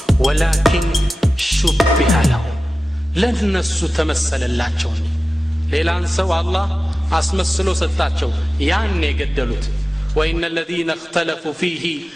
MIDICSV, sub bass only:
0, 0, Header, 1, 2, 480
1, 0, Start_track
1, 0, Tempo, 571429
1, 76, Time_signature, 4, 2, 24, 8
1, 9483, End_track
2, 0, Start_track
2, 0, Title_t, "Sub bass"
2, 0, Program_c, 0, 38
2, 74, Note_on_c, 0, 31, 99
2, 765, Note_off_c, 0, 31, 0
2, 789, Note_on_c, 0, 31, 106
2, 903, Note_off_c, 0, 31, 0
2, 1270, Note_on_c, 0, 31, 84
2, 1510, Note_off_c, 0, 31, 0
2, 1515, Note_on_c, 0, 36, 92
2, 1747, Note_on_c, 0, 38, 94
2, 1759, Note_off_c, 0, 36, 0
2, 1953, Note_off_c, 0, 38, 0
2, 1988, Note_on_c, 0, 38, 82
2, 3891, Note_off_c, 0, 38, 0
2, 3914, Note_on_c, 0, 39, 83
2, 5813, Note_off_c, 0, 39, 0
2, 5831, Note_on_c, 0, 38, 82
2, 7732, Note_off_c, 0, 38, 0
2, 7755, Note_on_c, 0, 31, 88
2, 8715, Note_off_c, 0, 31, 0
2, 9483, End_track
0, 0, End_of_file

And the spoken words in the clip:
ወላኪን ሹቢሃ ለሁም ለእነሱ ተመሰለላቸው ሌላን ሰው አላህ አስመስሎ ሰጣቸው ያን የገደሉት ወኢነ الذين اختلفوا فيه